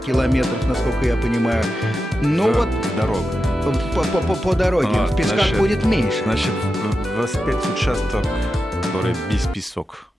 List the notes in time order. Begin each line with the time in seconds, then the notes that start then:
Already playing: D3 E3 A#3 C4 D4 E4 A4
0.02 closed hi-hat, shaker
0.08 D#4
0.13 D2 E3 A#3 C4 D4 E4 C5, kick, closed hi-hat, tambourine
0.32 kick, closed hi-hat, shaker
0.44 snare, clap, closed hi-hat, tambourine, shaker
0.62 A#1, kick, closed hi-hat, shaker
0.73 A1 E3 G3 B3 C4 E4 G4 A4 B4, open hi-hat, tambourine, shaker
0.92 G1, closed hi-hat, shaker
1.04 A1, kick, closed hi-hat, tambourine, shaker
1.22 closed hi-hat, shaker
1.34 closed hi-hat, tambourine
1.52 E2, closed hi-hat, shaker
1.63 A2, snare, clap, closed hi-hat, tambourine, shaker
1.81 A2, closed hi-hat, shaker
1.94 snare, open hi-hat, tambourine
2.12 A1, kick, closed hi-hat, shaker
2.24 A4, closed hi-hat, shaker
2.42 closed hi-hat, shaker
2.53 B1 G3 B3 C4 E4 A4, kick, closed hi-hat, tambourine
2.72 closed hi-hat, shaker
2.84 snare, clap, closed hi-hat, tambourine, shaker
3.02 A1, kick, closed hi-hat, shaker
3.08 D#4
3.14 E1 E4, open hi-hat, tambourine, shaker
3.32 F#1, closed hi-hat, shaker
3.43 E1 D3 E3 G3 B3 D4 E4 B4, kick, closed hi-hat, tambourine, shaker
3.62 closed hi-hat, shaker
3.74 kick, closed hi-hat, tambourine, shaker
3.92 B1, closed hi-hat, shaker
4.04 E2, snare, clap, closed hi-hat, tambourine, shaker
4.22 E2, closed hi-hat, shaker
4.34 open hi-hat, tambourine, shaker
4.52 E1, kick, closed hi-hat, shaker
4.64 kick, closed hi-hat, shaker
4.82 closed hi-hat, shaker
4.93 G1 G3 B3 D4 E4 F#5, kick, closed hi-hat, tambourine, shaker
5.12 kick, closed hi-hat, shaker
5.23 G4, snare, clap, closed hi-hat, tambourine, shaker
5.42 E1, kick, closed hi-hat, shaker
5.54 E1, open hi-hat, tambourine, shaker
5.72 F#1, closed hi-hat, shaker
5.83 G1 G3 B3 D4 F#4 G4 A4 B4, kick, closed hi-hat, tambourine, shaker
5.91 B4
6.02 closed hi-hat, shaker
6.14 closed hi-hat, tambourine
6.32 D2, closed hi-hat, shaker
6.44 G2, snare, clap, closed hi-hat, tambourine, shaker
6.62 G2, closed hi-hat, shaker
6.74 snare, open hi-hat, tambourine
6.92 G1, kick, closed hi-hat, shaker
7.04 B4, closed hi-hat, shaker
7.22 closed hi-hat, shaker
7.34 A1 G3 B3 D4 F#4 A4 D5, kick, closed hi-hat, tambourine
7.51 D4 F#4 G4 B4, closed hi-hat, shaker
7.64 snare, clap, closed hi-hat, tambourine, shaker
7.82 G1, kick, closed hi-hat, shaker
7.93 F#1 D4 F#4 G4 B4, open hi-hat, tambourine, shaker
8.12 G1, closed hi-hat, shaker
8.23 A#1 E3 A#3 C4 D4 E4 A4 C5 E5, kick, closed hi-hat, tambourine, shaker
8.42 closed hi-hat, shaker
8.54 A4, kick, closed hi-hat, tambourine
8.72 F2, closed hi-hat, shaker
8.84 A#2 A4, snare, clap, closed hi-hat, tambourine, shaker
9.02 A#2, closed hi-hat, shaker
9.14 G4, open hi-hat, tambourine
9.32 A#1, kick, closed hi-hat, shaker
9.44 F4, kick, closed hi-hat, shaker